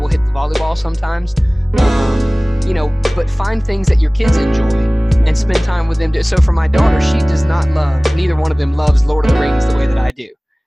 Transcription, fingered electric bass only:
Already playing: G#1
1.38 F1
1.79 F#1
3.88 G#1
4.29 A1
6.38 C#2
6.79 D2
8.89 G#1
9.29 A1

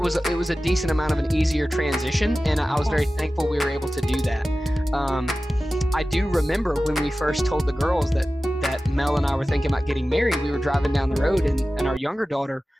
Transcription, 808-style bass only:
Already playing: G#1
0.67 G#1
0.88 G#1
1.09 C#2
1.30 C#2
2.14 C#2
2.46 E2
2.67 C#3
2.77 C#2
2.98 C#2
4.03 C#2
4.24 C#2
4.45 G#1
4.66 G#1
5.08 B1
5.50 G#1
5.71 B1
5.81 F#1
6.13 G#1
6.34 G#1
7.39 G#1
7.60 G#1
7.81 C#2
8.02 C#2
8.86 C#2
9.17 E2
9.38 C#3
9.49 C#2
9.69 C#2
10.74 C#2
10.95 C#2
11.16 G#1
11.37 G#1
11.79 B1

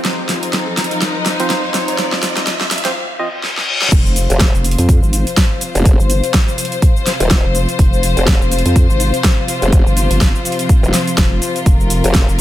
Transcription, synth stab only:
1.40 F3 C4 F4 C5
2.85 F3 C4 F4 C5
3.19 F3 C4 F4 D#5

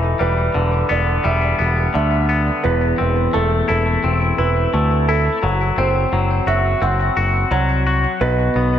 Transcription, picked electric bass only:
Already playing: E1
0.20 E1
0.55 E1
0.90 E1
1.25 E1
1.60 E1
1.95 D2
2.65 E1
3.00 E1
3.35 E1
3.69 E1
4.04 E1
4.38 E1
4.74 D2
5.43 F#1
5.77 F#1
6.12 F#1
6.46 F#1
6.82 F#1
7.17 F#1
7.51 C2
8.21 B1
8.55 B1

